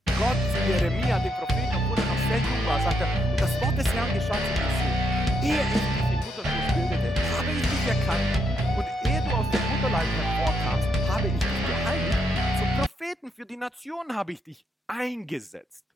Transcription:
0.07 B0 B1, kick, crash, china
0.32 B0 B1 D5
0.55 G1 G2, china
0.79 B0 B1 E5, kick
1.02 B0 B1 F#5, china
1.50 B0 B1, kick, china
1.71 B0 B1 A5
1.96 C1 C2, snare, china
2.44 A1 A2, china
2.66 G5
2.89 F#5, kick, china
3.13 B0 B1 D5
3.38 B0 B1, kick, china
3.62 B0 B1
3.85 F1 F2, kick, china
4.08 B0 B1 D5
4.32 D1 D2, china
4.55 B0 B1 E5, kick
4.79 F#5, china
5.27 B0 B1, kick, china
5.50 C1 C2 A5
5.74 snare, china
5.98 B0 B1
6.22 china
6.45 D1 D2 G5
6.69 B0 B1 F#5, kick, china
6.92 B0 B1 D5
7.16 E1 E2, kick, china
7.64 B0 B1, kick, china, crash
7.86 B0 B1 D5
8.11 G1 G2, china
8.33 B0 B1 E5, kick
8.57 B0 B1 F#5, china
9.05 B0 B1, kick, china
9.27 B0 B1 A5
9.51 C1 C2, snare, china
9.97 A1 A2, china
10.23 G5
10.46 F#5, kick, china
10.70 B0 B1 D5
10.94 B0 B1, kick, china
11.17 B0 B1
11.41 C1 C2, kick, china
11.65 E1 E2 D5
11.88 china
12.12 F#1 F#2 E5, kick
12.36 B0 B1 F#5, china
12.84 C1 C2, kick

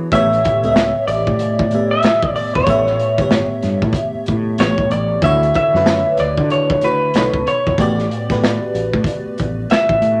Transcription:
Already playing: E3 B3 D4 F#4 G#4 C#5
0.12 A1 A2 A3 B3 G4 C#5 E5, kick, closed hi-hat
0.33 closed hi-hat
0.44 kick, closed hi-hat
0.63 C#2 A2 A3 B3 G4 D#5, closed hi-hat
0.72 E5
0.76 finger snap, snare, closed hi-hat
1.08 A1 D5, closed hi-hat
1.27 A2, kick
1.39 closed hi-hat
1.59 kick
1.71 A2 A3 B3 G4 E5, closed hi-hat
1.91 E5
2.03 finger snap, muted fretless electric bass stroke, snare, closed hi-hat
2.23 A1, kick
2.36 D5, open hi-hat
2.55 E1 C#5, kick
2.67 A1 A2 A3 B3 G4 E5, kick, closed hi-hat
2.87 snare
2.99 closed hi-hat
3.18 G1 A2 A3 B3 G4 C#5, kick, closed hi-hat
3.31 finger snap, snare, closed hi-hat
3.63 G2, snare, closed hi-hat
3.82 A2, kick
3.93 kick, closed hi-hat
4.14 muted fretless electric bass stroke
4.26 A2, kick, closed hi-hat
4.58 A1 A2 A3 B3 G4 C#5, finger snap, snare, closed hi-hat
4.78 B1, kick
4.90 A1 D5, closed hi-hat
5.22 D2 D3 A3 E4 F#4 C#5 E5, kick, closed hi-hat
5.43 closed hi-hat
5.54 E5, kick, closed hi-hat
5.74 F#2 D3 A3 E4 F#4 B4, snare
5.86 finger snap, snare, closed hi-hat
6.17 D2 D5, snare, closed hi-hat
6.37 D3, kick
6.50 C#5, closed hi-hat
6.70 kick
6.81 D3 A3 E4 F#4 B4 C#5, closed hi-hat
7.14 B1 B2 B3 D#4 A4 C#5, finger snap, snare, closed hi-hat
7.34 C#2, kick
7.47 C#5, closed hi-hat
7.67 E1, kick
7.78 A1 A2 A3 B3 F#4 G4 D5, kick, closed hi-hat
7.99 snare, closed hi-hat
8.11 closed hi-hat
8.29 A2 A3 B3 F#4 G4 B4, kick, snare, closed hi-hat
8.44 finger snap, snare, closed hi-hat
8.74 A1, closed hi-hat
8.94 A2, kick
9.04 kick, closed hi-hat
9.26 muted fretless electric bass stroke
9.38 A1, kick, closed hi-hat
9.70 E5, finger snap, snare, closed hi-hat
9.89 A1, kick
10.02 A2, closed hi-hat

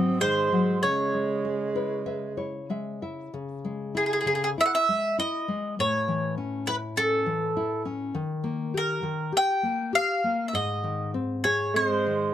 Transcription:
Already playing: G#2 F#3 C4 D#5
0.20 D#3 G#3 C5
0.52 F#3
0.81 C#3 G#3 C#5
1.14 G#3
1.45 G#4
1.75 E4 B4
2.06 B4 E5
2.37 E4 C#5
2.70 G#3 E5
3.02 E4 E5
3.34 C#3
3.65 G#3
3.95 E4 G#4
4.06 G#4
4.13 G#4
4.21 G#4
4.26 C#3 G#4
4.35 G#4
4.44 G#4
4.58 E4 E5
4.66 F#5
4.75 E5
4.89 G#3
5.18 E4 D#5
5.48 G#3
5.79 A2 C#5
6.08 E3
6.38 C#4
6.67 E4 B4
6.97 C#4 A4
7.26 E3
7.57 E4
7.85 C#4
8.15 D#3
8.44 A#3
8.74 G4 A#4
9.03 D#3
9.32 G4
9.37 G5
9.63 A#3
9.93 G4 F5
10.24 A#3
10.48 E5
10.53 G#2 D#5
10.84 D#3
11.14 C4
11.44 G#4 C#5
11.74 G#3 C4 C5
12.07 D#3

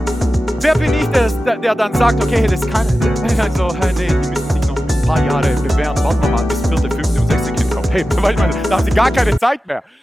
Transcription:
Already playing: B1 E3 A3 B3 D4 F#4 G4 A4
0.07 cross-stick, open hi-hat, shaker
0.21 B1, shaker
0.34 kick, shaker
0.48 cross-stick, shaker
0.61 A1, open hi-hat, shaker
0.75 kick, cross-stick, mid tom, shaker
0.86 E3 A3 B3 D4 G4, kick, shaker
1.01 cross-stick, mid tom, shaker
1.14 B1, cross-stick, open hi-hat, shaker
1.28 shaker
1.93 B1 D3 A3 B3 C#4 F#4, kick, low conga, shaker
2.09 shaker
2.21 cross-stick, open hi-hat, low bongo, shaker
2.35 B1, shaker
2.48 kick, high bongo, shaker
2.62 cross-stick, shaker
2.75 A1, open hi-hat, shaker
2.89 kick, mid tom, shaker
3.00 D3 A3 B3 C#4 F#4, kick, low conga, shaker
3.16 high bongo, shaker
3.29 B1, open hi-hat, low conga, shaker
3.42 cross-stick, low bongo, shaker
3.55 kick, high bongo, shaker
3.69 shaker
3.82 A1, cross-stick, open hi-hat, shaker
3.96 low bongo, shaker
4.07 B1 D3 A3 B3 C#4 F#4, kick, low conga, shaker
4.23 shaker
4.36 cross-stick, open hi-hat, low bongo, shaker
4.50 B1, shaker
4.62 kick, high bongo, shaker
4.76 cross-stick, shaker
4.89 A1 A5, open hi-hat, shaker
5.03 kick, mid tom, shaker
5.15 D3 A3 B3 C#4 F#4 F#5, kick, low conga, shaker
5.30 cross-stick, high bongo, shaker
5.43 B1 F#5, cross-stick, open hi-hat, low conga, shaker
5.57 low bongo, shaker
5.69 A1 E5, kick, high bongo, shaker
5.84 shaker
5.96 B1 D5, open hi-hat, shaker
6.10 B1, low bongo, shaker
6.22 B1 E3 A3 B3 D4 G4, kick, low conga, shaker
6.37 shaker
6.50 cross-stick, open hi-hat, low bongo, shaker
6.64 B1, shaker
6.77 kick, high bongo, shaker
6.91 cross-stick, shaker
7.04 A1, open hi-hat, shaker
7.18 kick, mid tom, shaker
7.29 E3 A3 B3 D4 F#4, kick, low conga, shaker
7.44 high bongo, shaker
7.57 B1, open hi-hat, low conga, shaker
7.71 cross-stick, low bongo, shaker
7.84 kick, high bongo, shaker
7.98 shaker
8.11 A1, cross-stick, open hi-hat, shaker
8.25 low bongo, shaker
8.36 B1 E3 A3 B3 D4 E4, kick, low conga, shaker
8.52 shaker
8.64 cross-stick, open hi-hat, low bongo, shaker
8.78 B1, low bongo, shaker
8.91 kick, high bongo, shaker
9.05 cross-stick, shaker
9.18 A1, open hi-hat, shaker
9.32 kick, cross-stick, mid tom, shaker

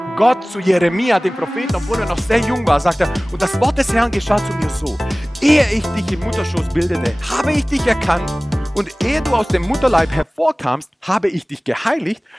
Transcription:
Already playing: riser
0.00 E4
1.69 kick, closed hi-hat, crash, cabasa
1.83 closed hi-hat, cabasa
1.94 G1 E4 G4 B4 D5 E5, open hi-hat, cabasa
2.07 closed hi-hat, cabasa
2.18 kick, snare, closed hi-hat, cabasa
2.31 G1 E4 G4 B4 D5 E5, closed hi-hat, cabasa
2.42 A4, open hi-hat, cabasa
2.56 closed hi-hat, cabasa
2.67 G1 E4 G4 B4 D5 E5, kick, closed hi-hat, cabasa
2.80 closed hi-hat, cabasa
2.91 open hi-hat, cabasa
3.05 G1 E4 G4 B4 D5 A5, closed hi-hat, cabasa
3.15 kick, snare, closed hi-hat, cabasa
3.29 closed hi-hat, cabasa
3.40 G4, open hi-hat, cabasa
3.53 G2 E4 G4 B4 D5 E5, closed hi-hat, cabasa
3.64 kick, closed hi-hat, cabasa
3.78 closed hi-hat, cabasa
3.89 C2 E4 G4 A4 C5 E5, kick, open hi-hat, cabasa
4.02 closed hi-hat, cabasa
4.13 kick, snare, closed hi-hat, cabasa
4.27 C2 E4 G4 A4 C5 E5, closed hi-hat, cabasa
4.38 E4, open hi-hat, cabasa
4.51 closed hi-hat, cabasa
4.62 C2 E4 G4 A4 C5 E5, kick, closed hi-hat, cabasa
4.75 closed hi-hat, cabasa
4.86 open hi-hat, cabasa
5.00 C2 E4 G4 A4 C5 A5, closed hi-hat, cabasa
5.10 kick, snare, closed hi-hat, cabasa
5.24 closed hi-hat, cabasa
5.35 open hi-hat, cabasa
5.48 F2 E4 F4 A4 C5 E5, closed hi-hat, cabasa
5.60 kick, closed hi-hat, cabasa
5.73 closed hi-hat, cabasa
5.84 F2 E4 F4 A4 C5 E5, open hi-hat, cabasa
5.97 closed hi-hat, cabasa
6.08 kick, snare, closed hi-hat, cabasa
6.22 F2 E4 F4 A4 C5 E5, closed hi-hat, cabasa
6.33 A4, open hi-hat, cabasa
6.46 closed hi-hat, cabasa
6.57 F2 E4 F4 A4 C5 E5, kick, closed hi-hat, cabasa
6.70 closed hi-hat, cabasa
6.81 open hi-hat, cabasa
6.95 F2 E4 F4 A4 C5 G5, closed hi-hat, cabasa
7.06 kick, snare, closed hi-hat, cabasa
7.19 closed hi-hat, cabasa
7.30 G4, open hi-hat, cabasa
7.43 F2 E4 F4 A4 C5 E5, closed hi-hat, cabasa
7.55 kick, closed hi-hat, cabasa
7.68 closed hi-hat, cabasa
7.79 D2 D4 E4 G4 A4 C5 D5, kick, open hi-hat, cabasa
7.92 closed hi-hat, cabasa
8.03 kick, snare, closed hi-hat, cabasa
8.17 D2 D4 G4 A4 C5 D5, closed hi-hat, cabasa
8.28 open hi-hat, cabasa
8.41 closed hi-hat, cabasa
8.52 D2 D4 G4 A4 C5 D5, kick, closed hi-hat, cabasa
8.65 closed hi-hat, cabasa
8.77 open hi-hat, cabasa
8.90 closed hi-hat, cabasa
9.01 D2 D4 G4 A4 C5 D5, kick, snare, closed hi-hat, cabasa
9.14 closed hi-hat, cabasa
9.25 D2 D4 G4 A4 C5 F5, open hi-hat, cabasa
9.39 closed hi-hat, cabasa
9.50 A5 A6, kick, closed hi-hat, tambourine, cabasa
9.63 closed hi-hat, tambourine, cabasa
9.74 G1 E4 G4 B4 D5 E5, open hi-hat, high conga, cabasa
9.87 closed hi-hat, tambourine, cabasa
9.98 kick, snare, closed hi-hat, tambourine, cabasa
10.12 G1 E4 G4 B4 D5 E5, closed hi-hat, tambourine, cabasa

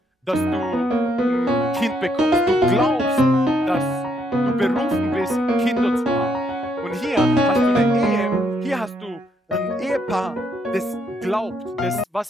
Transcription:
0.33 F#2 D#4
0.47 F#5
0.52 C#4
0.63 A#5
0.72 B3
0.77 F#5
0.90 A#3 C#5
1.06 A#4
1.18 B3 B4
1.33 A#4
1.47 A#2 C#4
1.61 F#5
1.77 A#5
1.90 F#5
2.05 C#5
2.19 D#4 A#4
2.32 F4 B4
2.47 F#4 A#4
2.62 B2 F4
2.76 D#4 D#5
2.90 G#5
3.00 C#4
3.04 D#5
3.18 C3 C4
3.33 F#5
3.47 D#4 A5
3.61 F#5
3.74 C#3 C#4
3.89 F#5
4.05 A#5
4.18 F#5
4.32 C#3 B3
4.48 A#3 F5
4.62 B3 G#5
4.76 C#4 F5
4.91 F#2 D#4
5.07 F#5
5.12 C#4
5.21 A#5
5.30 B3
5.34 F#5
5.48 A#3 C#5
5.63 A#4
5.77 B3 B4
5.93 A#4
6.06 A#2 C#4
6.21 F#5
6.35 A#5
6.49 F#5
6.63 C#5
6.77 A#4
6.90 B4
7.04 A#4
7.17 B2 D#4
7.32 D#5
7.37 C#4
7.46 G#5
7.55 B3
7.62 D#5
7.75 C#3 A#3
7.90 C#5
8.03 G#3 F5
8.18 C#5
8.32 F#3 A#4 C#5
9.51 F#3 D#5
9.66 A#3 C#5
9.80 C#4
9.89 B4
9.94 F#4
10.08 F#3 A#4
10.22 A#3
10.36 C#4 B4
10.52 F#4
10.65 A#3 C#5
10.80 A#3
10.93 C#4
11.08 F#4
11.21 A#3
11.50 C#4
11.65 F#4
11.78 B2 F5
11.94 G#3
11.98 D#5

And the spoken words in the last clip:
dass du ein Kind bekommst, du glaubst, dass du berufen bist, Kinder zu haben und hier hast du eine Ehe, hier hast du ein Ehepaar, das glaubt, das, was